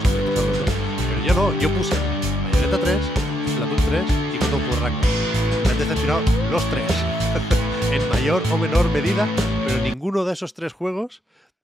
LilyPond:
<<
  \new Staff \with { instrumentName = "Soft synth lead" } { \time 4/4 \key a \mixolydian \tempo 4 = 97 b'4 a'4 g'4 d''8. r16 | b'4 a'4 a'4. r8 | b'4 a'4 cis''4 e''8. r16 | b'4 a'4 b'4 cis''8. r16 | }
  \new Staff \with { instrumentName = "Distorted electric guitar" } { \clef bass \time 4/4 \key a \mixolydian <g, d g>4 <g, d g>8 <d g>4 <d g>8 <g, d g>4 | <d a d'>4 <d a d'>8 <a d'>4 <a d'>8 <d a d'>4 | <a, e a>4 <a, e a>8 <e a>4 <e a>8 <a, e a>4 | <a, e a>4 <a, e a>8 <e a>4 <e a>8 <a, e a>4 | }
  \new Staff \with { instrumentName = "Picked electric bass" } { \clef bass \time 4/4 \key a \mixolydian g,,8 g,,8 g,,8 b,,8 g,,8 g,,8 d,8 g,,8 | d,8 d,8 d8 d8 d,8 d8 d,8 d,8 | a,,8 a,,8 a,,8 d,8 a,,8 a,,8 e,8 a,,8 | a,,8 a,,8 a,8 a,8 a,,8 a,8 a,,8 a,,8 | }
  \new DrumStaff \with { instrumentName = "Drums" } \drummode { \time 4/4 <hh bd>8 hh16 sn16 <hh bd sn>8 hh8 <hh bd>8 hh8 <hh sn>8 hh8 | <hh bd>8 hh8 <hh bd sn>8 hh8 <hh bd>8 <hh bd>8 <hh sn>8 hh8 | <cymc bd>8 hh16 sn16 <hh bd sn>8 hh8 <hh bd>8 hh8 <hh sn>8 hh8 | <hh bd>8 hh16 sn16 <hh bd sn>8 hh8 <hh bd>8 hh8 <hh sn>8 hh8 | }
>>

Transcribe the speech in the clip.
Se han retrasado los dos. Pero yo no, yo puse Bayonetta 3, Splatoon 3 y God of War Ragnarok. Y me han decepcionado los tres, en mayor o menor medida, pero ninguno de esos tres juegos